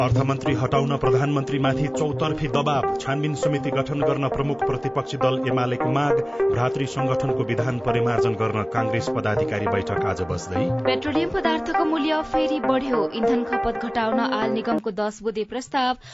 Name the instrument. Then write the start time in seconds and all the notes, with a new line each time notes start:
synth arpeggio sound
0.16 C3
0.46 D#3
0.75 A#3
1.05 G4
1.64 C4
1.94 C3
2.24 D#3
2.53 A#3
2.83 G4
3.43 C4
3.72 C3
4.02 D#3
4.32 A#3
4.61 G4
5.21 C4
5.51 C3
5.80 D#3
6.10 A#3
6.40 G4
6.99 C4
7.29 C3
7.58 D#3
7.88 A#3
8.18 G4
8.77 C4
9.07 C3
9.37 D#3
9.66 A#3
9.96 G4
10.55 C4
10.85 C3
11.15 D#3
11.45 A#3
11.74 G4
12.34 C4
12.63 C3
12.93 D#3
13.23 A#3
13.53 G4
14.12 C4
14.42 C3
14.71 D#3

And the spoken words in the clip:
अर्थमन्त्री हटाउन प्रधानमन्त्रीमाथि चौतर्फी दबाव। छानबिन समिति गठन गर्न प्रमुख प्रतिपक्षी दल एमालेको माग। भ्रातृ संगठनको विधान परिमार्जन गर्न कांग्रेस पदाधिकारी बैठक आज बस्दै। पेट्रोलियम पदार्थको मूल्य फेरि बढ़्यो। इन्धन खपत घटाउन आयल निगमको दश बुधे प्रस्ताव